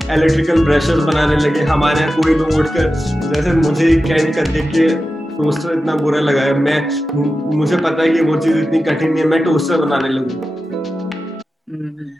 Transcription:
Already playing: C#5 C#6 E6
0.00 B3 C#4 E4 G#4, finger snap, kick, shaker
0.15 high bongo, low conga, shaker
0.28 C#2, shaker
0.43 shaker
0.55 F#1 F#3 A3 C#4 E4 G#4 C#5 G#5, kick, shaker
0.72 shaker
0.84 B1, shaker
0.97 F#3 A3 C#4 E4, high bongo, shaker
1.01 G#4
1.12 B4, finger snap, kick, shaker
1.26 E1, shaker
1.38 F#3 A3 C#4 E4 F#4, shaker
1.55 high bongo, shaker
1.67 C#2 A4, kick, shaker
1.81 F#3 A3 C#4 E4 B4, shaker
1.95 high bongo, low conga, shaker
2.08 B4, shaker
2.21 F#3 A3 C#4 E4 G#4 C#5, finger snap, kick, shaker
2.38 shaker
2.50 F#1 F#5, shaker
2.65 high bongo, shaker
2.77 F#1 F#3 A3 C#4 E4 G#4, kick, shaker
2.94 shaker
3.06 B1, shaker
3.19 F#3 A3 C#4 E4 G#4, high bongo, shaker
3.34 finger snap, kick, shaker
3.48 E1, low conga, shaker
3.60 F#3 A3 C#4 E4 F#4, shaker
3.75 E5, high bongo, shaker
3.89 C#2, kick, shaker
4.02 F#3 A3 C#4 E4, high bongo, low conga, shaker
4.06 B4
4.18 shaker
4.33 shaker
4.43 B1 F#3 A3 C#4 E4 A4, finger snap, kick, shaker
4.60 high bongo, low conga, shaker
4.71 F#3 A3 C#4 E4 A4, shaker
4.86 F#3 A3 C#4 E4 G#4, shaker
4.99 G#3 B3 C#4 E4 B4 E5, shaker
5.03 G#4
5.16 shaker
5.29 shaker
5.42 G#3 B3 C#4 E4, high bongo, shaker
5.46 G#4
5.56 finger snap, shaker
5.72 shaker
5.83 G#3 B3 C#4 E4, shaker
5.87 F#4
5.98 high bongo, shaker
6.13 shaker
6.25 G#3 B3 C#4 E4 C#5, shaker
6.41 shaker
6.55 shaker
6.67 G#3 B3 C#4 E4 G#4, finger snap, shaker
6.83 shaker
6.96 shaker
7.09 high bongo, shaker
7.21 G#3 B3 C#4 E4 G#4 C#5, shaker
7.39 shaker
7.51 shaker
7.64 G#3 B3 C#4 E4 G#4, high bongo, shaker
7.79 finger snap, shaker
7.94 shaker
8.05 G#3 B3 C#4 E4 F#4, shaker
8.21 high bongo, shaker
8.35 shaker
8.47 G#3 B3 C#4 E4 C#5, high bongo, shaker
8.62 shaker
8.77 shaker
8.88 G#3 B3 C#4 E4 G#4, finger snap, shaker
9.04 high bongo, shaker
9.17 shaker
9.33 shaker
9.44 F#3 A3 C#4 E4 G#4, shaker
9.60 shaker
9.73 shaker
9.86 F#3 A3 C#4 E4 G#4, high bongo, shaker
10.00 finger snap, shaker
10.16 shaker
10.27 F#3 A3 C#4 E4 F#4, shaker
10.43 high bongo, shaker
10.57 shaker
10.70 F#3 A3 C#4 E4 B4, shaker
10.85 shaker
10.99 shaker
11.11 F#3 A3 C#4 E4 G#4, finger snap, shaker
11.27 shaker

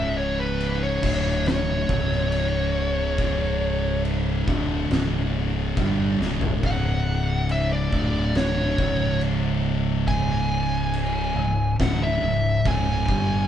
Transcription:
Already playing: C#1 C#2 G#2 C#3 E5
0.18 C#5
0.39 B4
0.60 crash
0.83 C#5
1.02 D1 D2 A2 D3, kick, crash
1.46 C#5, snare, crash
1.89 C#1 C#2 G#2 C#3, kick
2.12 snare
2.32 crash
3.18 kick, crash
4.05 crash
4.48 D1 D2 A2 D3, kick
4.90 C#1 C#2 G#2 C#3, snare, crash
5.77 G1 G2 D3 G3, kick, crash
6.19 C#1 C#2 G#2 C#3, snare
6.41 floor tom
6.63 C#1 C#2 G#2 C#3 F#5, kick, crash
7.49 E5, crash
7.73 D5
7.92 D1 D2 A2 D3, kick
8.35 C#5, snare, crash
8.78 C#1 C#2 G#2 C#3, kick
9.21 crash
10.08 G#5, kick, crash
10.94 crash
11.35 C#1 C#2 G#2
11.79 D1 D2 A2 D3 F#5, kick, snare, crash
12.03 E5
12.21 C#1 C#2 G#2
12.65 C#1 C#2 G#2 C#3 G#5, kick, crash
13.08 G1 G2 D3 G3, kick

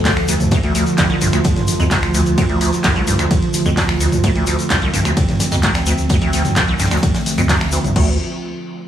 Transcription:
Already playing: D2 D3 F3 A3 A4
0.05 D2, kick, snare, clap, closed hi-hat, open hi-hat, ride, shaker
0.16 D2, finger snap, snare, closed hi-hat
0.28 A1 D2, closed hi-hat, open hi-hat, shaker
0.40 D2, closed hi-hat, mid tom, shaker
0.51 D2 F4, kick, closed hi-hat, ride, shaker
0.63 D2, closed hi-hat
0.75 D2, snare, closed hi-hat, open hi-hat, shaker
0.86 closed hi-hat, shaker
0.98 C2, kick, snare, clap, closed hi-hat, ride, shaker
1.10 C2, closed hi-hat
1.21 C2 G2, snare, closed hi-hat, open hi-hat, shaker
1.33 D2, finger snap, closed hi-hat, shaker
1.44 kick, closed hi-hat, ride, shaker
1.56 snare, closed hi-hat, mid tom
1.67 A1, closed hi-hat, open hi-hat, shaker
1.80 D2 F2, closed hi-hat, shaker
1.91 D2, kick, snare, clap, closed hi-hat, ride, shaker
2.03 finger snap, snare, closed hi-hat
2.14 D2, closed hi-hat, open hi-hat, shaker
2.26 D2, closed hi-hat, shaker
2.38 D2, kick, closed hi-hat, ride, shaker
2.49 D2, closed hi-hat
2.61 D2, closed hi-hat, open hi-hat, shaker
2.73 snare, closed hi-hat, shaker
2.83 C2, kick, snare, clap, closed hi-hat, ride, shaker
2.96 C2, closed hi-hat
3.07 C2 G2, closed hi-hat, open hi-hat, shaker
3.19 D2, finger snap, closed hi-hat, shaker
3.31 kick, closed hi-hat, ride, shaker
3.42 closed hi-hat
3.54 A1, closed hi-hat, open hi-hat, shaker
3.66 D2 F2, closed hi-hat, shaker
3.77 D2, kick, snare, clap, closed hi-hat, open hi-hat, ride, shaker
3.89 finger snap, snare, closed hi-hat
4.00 D2, closed hi-hat, open hi-hat, shaker
4.12 D2, closed hi-hat, mid tom, shaker
4.24 D2 C4, kick, closed hi-hat, ride, shaker
4.35 D2, closed hi-hat
4.47 D2, snare, closed hi-hat, open hi-hat, shaker
4.59 closed hi-hat, shaker
4.70 C2, kick, snare, clap, closed hi-hat, ride, shaker
4.82 C2, closed hi-hat
4.94 C2 G2, closed hi-hat, open hi-hat, shaker
5.05 D2, finger snap, closed hi-hat, shaker
5.17 kick, closed hi-hat, ride, shaker
5.29 snare, closed hi-hat, mid tom
5.40 A1, snare, closed hi-hat, open hi-hat, shaker
5.52 D2 F2, snare, closed hi-hat, shaker
5.63 D2, kick, clap, closed hi-hat, ride, shaker
5.75 finger snap, snare, closed hi-hat
5.86 D2, closed hi-hat, open hi-hat, shaker
5.98 D2, closed hi-hat, shaker
6.09 D2, kick, closed hi-hat, ride, shaker
6.22 D2, closed hi-hat
6.33 D2, closed hi-hat, open hi-hat, shaker
6.45 snare, closed hi-hat, mid tom, shaker
6.56 C2, kick, snare, clap, closed hi-hat, ride, shaker
6.68 C2, closed hi-hat
6.79 C2 G2, snare, closed hi-hat, open hi-hat, shaker
6.86 snare, closed hi-hat
6.91 D2, finger snap, snare, closed hi-hat, shaker
6.97 snare, closed hi-hat
7.03 kick, closed hi-hat, ride, shaker
7.14 snare, closed hi-hat, open hi-hat
7.26 A1, snare, open hi-hat, shaker
7.38 D2 F2, closed hi-hat, shaker
7.49 D2, kick, snare, clap, closed hi-hat, open hi-hat, ride, shaker
7.61 finger snap, snare, closed hi-hat
7.72 D2, closed hi-hat, open hi-hat, shaker
7.84 C2, closed hi-hat, mid tom, shaker
7.96 D2, kick, crash

